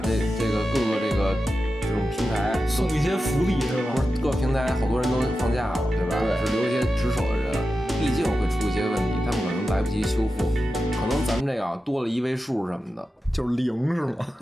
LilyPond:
<<
  \new Staff \with { instrumentName = "Alto saxophone" } { \time 4/4 \key a \mixolydian \tempo 4 = 84 r8 cis''4. a'8 g'4 fis'8~ | fis'4. r2 r8 | r8 cis''4. a'8 g'4 fis'8~ | fis'4. r2 r8 | }
  \new Staff \with { instrumentName = "Clean electric guitar" } { \time 4/4 \key a \mixolydian r16 <cis' e' a'>16 <cis' e' a'>16 r8 <cis' e' a'>16 r4 <cis' e' a'>16 r8 <cis' e' a'>16 <b fis' a'>16 r16 | r16 <b fis' a'>16 <b fis' a'>16 r8 <b fis' a'>16 r4 <b fis' a'>16 r8 <b fis' a'>16 <b fis' a'>16 r16 | r16 <cis' e' a'>16 <cis' e' a'>16 r8 <cis' e' a'>16 r4 <cis' e' a'>16 r8 <cis' e' a'>16 <b fis' a'>16 r16 | r16 <b fis' a'>16 <b fis' a'>16 r8 <b fis' a'>16 r8 <b fis' a'>16 r8 <b fis' a'>16 r16 <b fis' a'>16 <b fis' a'>16 r16 | }
  \new Staff \with { instrumentName = "FM electric piano" } { \time 4/4 \key a \mixolydian << { a,4. r2 a,8~ | a,4 r4. a''16 g''16 fis''16 e''16 d''8 | a,4. r2 a,8~ | a,4 r2 a''8 d''8 | } \\ { <a cis' e' a'>8 <a cis' e' a'>8 <a cis' e' a'>8 <a cis' e' b'>8 <a cis' e' a'>8 <a cis' e' a'>8 <a cis' e' a'>8 <b d' fis' a'>8~ | <b d' fis' a'>8 <b d' fis' a'>8 <b d' fis' a'>8 <b d' fis' a'>8 <b d' fis' a'>8 <b d' fis' a'>8 <b d' fis' a'>8 <b d' fis' a'>8 | <a cis' e' a'>8 <a cis' e' a'>8 <a cis' e' a'>8 <a cis' e' a'>8 <a cis' e' a'>8 <a cis' e' a'>8 <a cis' e' a'>8 <b d' fis' a'>8~ | <b d' fis' a'>8 <b d' fis' a'>8 <b d' fis' a'>8 <b d' fis' a'>8 <b d' fis' a'>8 <b d' fis' a'>8 <b d' fis' a'>8 <b d' fis' a'>8 | } >> }
  \new Staff \with { instrumentName = "Fingered electric bass" } { \clef bass \time 4/4 \key a \mixolydian a,,8 a,,8. r16 a,,8. r16 a,,8 a,,8 a,,8~ | a,,8 a,,8. r16 a,,8. r16 a,,8 a,,8 gis,,8 | a,,8 a,,8. r16 a,,8. r16 a,,8 a,,8 a,,8~ | a,,8 a,,8. r16 a,,8. r16 a,,8 a,,8 gis,,8 | }
  \new DrumStaff \with { instrumentName = "Drums" } \drummode { \time 4/4 <cymc hh bd>8 hh8 <hh sn>8 <hh bd>8 <hh bd>8 hh8 <hh sn>16 hh16 <hh bd>8 | hh8 hh8 <hh sn>8 <hh bd>8 <hh bd>8 <hh bd>8 <hh sn>16 hh16 <hh bd>8 | <hh bd>8 hh8 <hh sn>8 <hh bd>8 <hh bd>8 hh8 <hh sn>16 hh16 <hh bd>8 | hh8 hh8 <hh sn>8 <hh bd>16 hh16 <hh bd>8 <hh bd>8 <hh sn>16 <hh sn>16 <hho sn>16 sn16 | }
>>